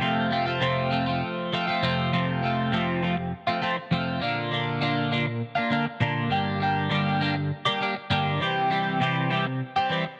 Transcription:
0.00 0.59 F2 medium
0.00 0.60 C3 medium
0.00 0.30 F3 medium
0.00 0.31 A3 loud
0.00 0.31 C4 medium
0.00 0.32 F4 loud
0.31 0.47 F3 medium
0.31 0.46 A3 medium
0.31 0.46 C4 medium
0.31 0.45 F4 medium
0.46 0.60 F3 medium
0.46 0.61 A3 medium
0.46 0.61 C4 medium
0.46 0.61 F4 medium
0.60 1.21 F2 medium
0.60 1.21 C3 loud
0.60 0.90 F3 medium
0.60 0.91 A3 medium
0.60 0.91 C4 loud
0.60 0.92 F4 medium
0.91 1.08 F3 medium
0.91 1.07 A3 medium
0.91 1.06 C4 medium
0.91 1.05 F4 medium
1.06 1.51 F3 medium
1.06 1.52 A3 medium
1.06 1.53 C4 medium
1.06 1.54 F4 medium
1.53 1.68 F3 medium
1.53 1.67 A3 medium
1.53 1.66 C4 medium
1.53 1.66 F4 medium
1.67 1.82 F3 medium
1.67 1.82 A3 medium
1.67 1.83 C4 medium
1.67 1.83 F4 medium
1.82 2.10 F2 loud
1.82 2.10 C3 loud
1.82 2.11 F3 loud
1.82 2.11 A3 loud
1.82 2.11 C4 loud
1.82 2.11 F4 loud
2.12 2.71 F2 medium
2.12 2.71 C3 medium
2.12 2.42 F3 medium
2.12 2.43 A3 medium
2.12 2.43 C4 loud
2.12 2.45 F4 medium
2.43 2.73 F3 medium
2.43 2.73 A3 medium
2.43 2.72 C4 medium
2.43 2.74 F4 medium
2.72 3.32 F2 medium
2.72 3.32 C3 medium
2.72 3.01 F3 medium
2.72 3.02 A3 loud
2.72 3.03 C4 medium
2.72 3.03 F4 medium
3.02 3.16 F3 medium
3.02 3.16 A3 medium
3.02 3.16 C4 medium
3.02 3.16 F4 medium
3.17 muted clean electric guitar stroke soft
3.47 3.60 F3 medium
3.47 3.61 A3 medium
3.47 3.62 C4 medium
3.47 3.63 F4 medium
3.62 3.77 F3 medium
3.62 3.76 A3 medium
3.62 3.76 C4 medium
3.62 3.76 F4 medium
3.77 muted clean electric guitar stroke medium
3.91 4.19 F2 loud
3.91 4.20 C3 loud
3.91 4.20 F3 loud
3.91 4.20 A3 loud
3.91 4.20 C4 loud
3.91 4.21 F4 loud
4.20 4.80 A#2 loud
4.20 4.50 D3 medium
4.20 4.51 A#3 loud
4.20 4.52 D4 loud
4.20 4.52 F4 medium
4.51 4.80 D3 medium
4.51 4.81 A#3 medium
4.51 4.82 D4 medium
4.51 4.82 F4 medium
4.81 5.41 A#2 medium
4.81 5.10 D3 loud
4.81 5.11 A#3 medium
4.81 5.12 D4 loud
4.81 5.12 F4 medium
5.11 5.27 D3 medium
5.11 5.26 A#3 medium
5.11 5.26 D4 medium
5.11 5.26 F4 medium
5.27 muted clean electric guitar stroke medium
5.55 5.70 A#3 medium
5.55 5.71 D4 medium
5.55 5.72 F4 medium
5.70 5.86 D3 medium
5.70 5.86 A#3 medium
5.70 5.86 D4 medium
5.70 5.85 F4 medium
5.86 muted clean electric guitar stroke medium
6.00 6.29 A#2 loud
6.00 6.29 D3 loud
6.00 6.29 A#3 loud
6.00 6.30 D4 loud
6.00 6.30 F4 loud
6.30 6.88 G2 medium
6.30 6.89 D3 medium
6.30 6.60 G3 loud
6.30 6.60 A#3 medium
6.30 6.61 D4 loud
6.30 6.62 G4 loud
6.60 6.90 G3 medium
6.60 6.90 A#3 medium
6.60 6.90 D4 medium
6.60 6.91 G4 medium
6.90 7.50 G2 medium
6.90 7.50 D3 loud
6.90 7.19 G3 loud
6.90 7.20 A#3 medium
6.90 7.21 D4 loud
6.90 7.22 G4 loud
7.21 7.36 G3 medium
7.21 7.36 A#3 medium
7.21 7.35 D4 medium
7.21 7.35 G4 medium
7.36 muted clean electric guitar stroke medium
7.65 7.79 G3 medium
7.65 7.81 A#3 medium
7.65 7.81 D4 medium
7.65 7.82 G4 medium
7.81 7.95 G3 medium
7.81 7.95 A#3 medium
7.81 7.95 D4 medium
7.81 7.95 G4 medium
7.96 muted clean electric guitar stroke medium
8.10 8.39 G2 loud
8.10 8.39 D3 loud
8.10 8.39 G3 loud
8.10 8.39 A#3 loud
8.10 8.40 D4 loud
8.10 8.40 G4 loud
8.40 8.99 C3 medium
8.40 8.69 E3 medium
8.40 8.70 G3 medium
8.40 8.71 C4 loud
8.40 8.71 G4 loud
8.70 9.00 E3 medium
8.70 9.00 G3 medium
8.70 9.01 C4 medium
8.70 9.02 G4 medium
9.00 9.60 C3 medium
9.00 9.29 E3 medium
9.00 9.29 G3 loud
9.00 9.30 C4 loud
9.00 9.31 G4 medium
9.30 9.46 E3 medium
9.30 9.46 G3 medium
9.30 9.46 C4 medium
9.30 9.45 G4 medium
9.46 muted clean electric guitar stroke medium
9.76 9.90 G3 medium
9.76 9.91 C4 medium
9.76 9.91 G4 medium
9.90 10.05 E3 medium
9.90 10.05 G3 medium
9.90 10.05 C4 medium
9.90 10.05 G4 medium
10.06 muted clean electric guitar stroke medium

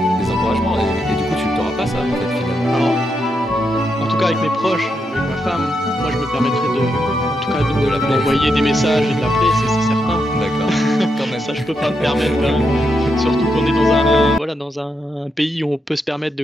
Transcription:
0.00 0.23 F#2 soft
0.00 0.22 F#3 soft
0.00 0.22 A4 soft
0.00 0.22 F#5 soft
0.00 0.18 A5 medium
0.21 0.72 E1 soft
0.21 1.02 E2 soft
0.21 0.48 G3 soft
0.21 0.48 A4 soft
0.21 0.47 E5 soft
0.21 0.64 B5 medium
0.48 0.77 A3 soft
0.48 0.77 G4 soft
0.48 0.76 C#5 soft
0.64 0.77 A5 medium
0.76 1.04 G3 soft
0.76 1.03 A4 soft
0.76 1.03 E5 soft
0.76 0.82 G5 medium
1.03 1.54 D2 medium
1.03 1.83 D2 medium
1.03 1.29 F#4 soft
1.03 1.29 A4 soft
1.03 1.83 F#5 medium
1.03 1.29 F#5 soft
1.30 1.59 D4 soft
1.30 1.58 F#4 soft
1.30 1.58 D5 soft
1.57 1.85 F#4 soft
1.57 1.85 A4 soft
1.57 1.85 F#5 soft
1.84 2.34 B1 medium
1.84 3.48 B2 medium
1.84 2.10 B3 medium
1.84 2.10 G4 medium
1.84 2.09 B4 soft
2.11 2.38 D4 soft
2.11 2.39 B4 soft
2.11 2.38 D5 soft
2.38 2.66 B3 soft
2.38 2.64 G4 soft
2.38 2.65 B4 soft
2.65 2.91 E4 soft
2.65 2.91 G4 medium
2.65 2.91 D5 soft
2.65 3.17 G5 medium
2.93 3.21 D4 soft
2.93 3.21 E4 soft
2.93 3.21 E5 soft
3.20 3.47 E4 soft
3.20 3.48 G4 soft
3.20 3.49 D5 soft
3.20 3.48 B5 medium
3.47 4.00 A1 medium
3.47 4.95 A2 soft
3.47 3.74 E4 soft
3.47 3.75 A4 soft
3.47 3.75 C#5 soft
3.47 4.84 C#6 medium
3.77 4.05 C#4 soft
3.77 4.05 C#5 soft
3.77 4.05 E5 soft
4.05 4.33 E4 soft
4.05 4.33 A4 soft
4.05 4.33 C#5 soft
4.32 4.60 C#4 soft
4.32 4.60 C#5 soft
4.32 4.41 F#5 soft
4.60 4.86 E4 soft
4.60 4.86 A4 soft
4.60 4.88 E5 soft
4.88 5.15 C#4 soft
4.88 5.16 C#5 soft
4.88 5.16 G5 soft
5.15 5.29 F#1 medium
5.15 5.21 F#2 medium
5.15 5.22 C#4 soft
5.15 5.94 A4 soft
5.15 6.75 F#5 soft
5.15 5.21 F#6 medium
5.29 5.34 F#2 soft
5.29 5.36 F#3 soft
5.43 5.48 F#2 soft
5.43 5.49 A3 soft
5.43 5.97 E6 medium
5.56 5.62 F#2 soft
5.56 5.63 C#4 soft
5.85 5.90 F#2 soft
5.85 5.90 A3 soft
5.98 6.11 B1 medium
5.98 6.04 B2 soft
5.98 6.04 B3 soft
5.98 7.61 B4 medium
5.98 6.25 D6 medium
6.12 6.18 B2 soft
6.12 6.17 D3 soft
6.27 6.79 C#6 medium
6.39 6.44 B2 medium
6.39 6.44 B3 medium
6.52 6.58 B2 soft
6.52 6.57 D3 soft
6.66 6.72 B2 soft
6.66 6.71 F#3 soft
6.79 6.92 E1 medium
6.79 6.85 E2 medium
6.79 6.85 B3 medium
6.79 8.38 G5 soft
6.79 7.06 B5 medium
6.93 6.99 E2 soft
6.93 6.99 E3 soft
7.07 7.13 E2 soft
7.07 7.12 G3 soft
7.07 7.60 D6 medium
7.20 7.26 E2 medium
7.20 7.25 B3 medium
7.47 7.52 E2 soft
7.47 7.53 G3 soft
7.60 7.72 A1 medium
7.60 7.66 A2 medium
7.60 7.66 C#4 medium
7.60 8.39 A4 medium
7.60 7.67 C#6 medium
7.74 7.79 A2 soft
7.74 7.80 G3 soft
7.88 8.40 E6 medium
8.01 8.06 A2 medium
8.01 8.06 C#4 medium
8.14 8.19 A2 soft
8.14 8.20 G3 medium
8.27 8.33 A2 soft
8.27 8.33 A3 soft
8.40 8.92 D2 medium
8.40 9.19 D3 medium
8.40 9.19 A3 medium
8.40 9.19 A4 medium
8.40 9.19 F#5 medium
9.22 9.75 A1 medium
9.22 10.07 A2 medium
9.22 10.06 A3 medium
9.22 10.05 A4 medium
9.22 10.07 E5 soft
9.22 9.62 C#6 medium
9.66 9.79 A5 medium
9.78 10.06 C#6 medium
10.07 10.60 D2 soft
10.07 11.57 D3 soft
10.07 11.54 A3 medium
10.07 11.54 A4 medium
10.07 11.54 F#5 soft
10.07 10.93 D6 medium
11.77 13.38 D2 medium
11.77 12.56 A3 soft
11.77 12.57 A3 soft
11.77 12.56 D4 soft
11.77 11.86 F#4 medium
11.77 12.57 F#4 soft
11.77 12.05 D5 medium
11.77 12.56 F#5 soft
11.77 12.56 A5 soft
11.77 11.84 D6 soft
12.03 12.12 D4 soft
12.03 12.33 B4 medium
12.03 12.12 B5 soft
12.31 12.41 C#4 soft
12.31 12.59 A4 soft
12.31 12.60 A5 soft
12.59 13.14 B3 medium
12.59 13.42 B3 soft
12.59 13.38 B3 soft
12.59 13.38 E4 soft
12.59 14.38 E4 soft
12.59 13.16 G4 medium
12.59 14.38 E5 soft
12.59 13.38 G5 soft
12.59 13.15 G5 soft
13.14 13.40 A3 soft
13.14 13.41 F#4 medium
13.14 13.22 F#5 soft
13.41 14.38 C#2 soft
13.41 14.38 C#2 medium
13.41 14.38 A3 medium
13.41 14.38 A3 soft
13.41 14.38 E4 medium
13.41 14.38 A4 medium
13.41 14.38 E5 medium
13.41 14.38 A5 soft

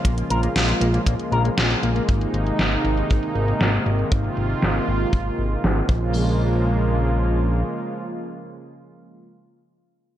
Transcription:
0.00 2.04 C#3 medium
0.00 2.04 F3 medium
0.00 5.86 G#3 medium
0.00 5.86 A#3 medium
0.00 2.04 F4 medium
0.05 0.23 A#1 loud
0.05 0.11 A#3 medium
0.05 kick loud
0.05 closed hi-hat medium
0.18 closed hi-hat soft
0.30 0.48 A#1 medium
0.30 0.40 A#4 medium
0.30 closed hi-hat medium
0.43 0.47 A#3 medium
0.43 closed hi-hat soft
0.56 0.74 A#1 medium
0.56 0.65 F4 medium
0.56 snare loud
0.56 closed hi-hat medium
0.69 closed hi-hat soft
0.81 0.99 A#1 loud
0.81 0.88 A#3 medium
0.81 closed hi-hat medium
0.94 1.00 A#3 medium
0.94 closed hi-hat soft
1.06 1.15 A#1 loud
1.06 1.13 A#3 medium
1.06 kick loud
1.06 closed hi-hat medium
1.20 closed hi-hat soft
1.32 1.50 A#1 medium
1.32 1.41 A#4 medium
1.32 closed hi-hat soft
1.45 1.48 A#3 medium
1.45 closed hi-hat soft
1.57 1.75 A#1 medium
1.57 1.67 F4 medium
1.57 snare loud
1.57 closed hi-hat medium
1.71 closed hi-hat soft
1.83 2.01 A#1 medium
1.83 1.89 A#3 loud
1.83 closed hi-hat medium
1.95 2.02 A#3 medium
1.95 closed hi-hat soft
2.08 2.26 G#1 loud
2.08 5.86 C3 medium
2.08 5.86 D#3 medium
2.08 4.10 D#4 medium
2.08 kick loud
2.08 closed hi-hat medium
2.21 closed hi-hat soft
2.34 2.52 G#1 medium
2.34 closed hi-hat medium
2.47 closed hi-hat soft
2.59 2.77 G#1 medium
2.59 snare loud
2.59 closed hi-hat medium
2.72 closed hi-hat soft
2.85 3.03 G#1 medium
2.85 closed hi-hat medium
2.97 closed hi-hat soft
3.10 3.19 G#1 loud
3.10 kick loud
3.10 closed hi-hat medium
3.23 closed hi-hat soft
3.35 3.53 G#1 medium
3.35 closed hi-hat soft
3.48 closed hi-hat soft
3.61 3.79 G#1 medium
3.61 snare loud
3.61 closed hi-hat medium
3.73 closed hi-hat soft
3.86 4.04 G#1 medium
3.86 closed hi-hat medium
3.99 closed hi-hat soft
4.11 4.30 G#1 loud
4.11 5.88 F4 medium
4.11 kick loud
4.11 closed hi-hat medium
4.24 closed hi-hat soft
4.37 4.55 G#1 medium
4.37 closed hi-hat medium
4.50 closed hi-hat soft
4.62 4.80 G#1 medium
4.62 snare loud
4.62 closed hi-hat medium
4.75 closed hi-hat soft
4.88 5.06 G#1 loud
4.88 closed hi-hat medium
5.01 closed hi-hat soft
5.13 5.31 G#1 medium
5.13 kick loud
5.26 closed hi-hat soft
5.39 5.57 G#1 medium
5.39 closed hi-hat soft
5.51 closed hi-hat soft
5.64 5.82 G#1 loud
5.64 snare loud
5.64 closed hi-hat medium
5.77 closed hi-hat soft
5.89 7.63 A#1 medium
5.89 9.26 C#3 medium
5.89 9.26 F3 medium
5.89 9.26 G#3 medium
5.89 9.26 A#3 medium
5.89 9.26 F4 medium
5.89 kick loud
5.89 crash medium

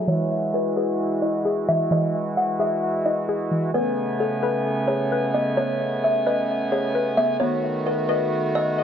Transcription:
0.07 1.45 E3 medium
0.07 3.71 E3 medium
0.07 3.71 G#3 medium
0.07 3.71 E4 medium
0.07 3.71 F#4 medium
0.07 0.51 C#5 loud
0.54 0.76 B4 medium
0.76 1.44 G#4 medium
0.76 1.20 B4 medium
1.22 2.60 E4 medium
1.22 1.65 D#5 medium
1.45 2.58 G#4 loud
1.68 1.90 E3 medium
1.68 1.90 E5 medium
1.91 3.28 E3 medium
1.91 2.35 D#5 medium
2.37 2.59 F#5 medium
2.59 3.28 G#4 loud
2.59 3.03 E5 medium
3.06 3.74 E4 medium
3.06 3.70 D#5 medium
3.29 3.74 G#4 loud
3.51 3.74 E3 medium
3.74 7.37 C#3 medium
3.74 8.83 A3 medium
3.74 8.83 B3 medium
3.74 5.12 B3 medium
3.74 4.17 B4 loud
3.74 7.37 G#5 medium
4.20 4.42 A4 medium
4.43 4.86 A4 medium
4.43 5.11 B4 loud
4.88 6.26 G#4 medium
4.88 5.31 C#5 medium
5.12 6.25 B4 loud
5.34 5.57 B3 medium
5.34 5.56 D#5 medium
5.57 6.95 B3 medium
5.57 6.00 C#5 loud
6.04 6.25 E5 medium
6.26 6.94 B4 medium
6.26 6.69 D#5 medium
6.72 7.41 G#4 medium
6.72 7.15 C#5 medium
6.95 7.41 B4 medium
7.17 7.40 B3 medium
7.17 7.39 E5 medium
7.40 8.83 D#3 medium
7.40 8.78 B3 medium
7.40 8.83 F#4 medium
7.40 7.83 C#5 loud
7.87 8.08 B4 medium
8.09 8.52 B4 medium
8.09 8.77 D#5 medium
8.55 8.83 A4 medium
8.55 8.83 D#5 medium
8.78 8.83 D#5 loud

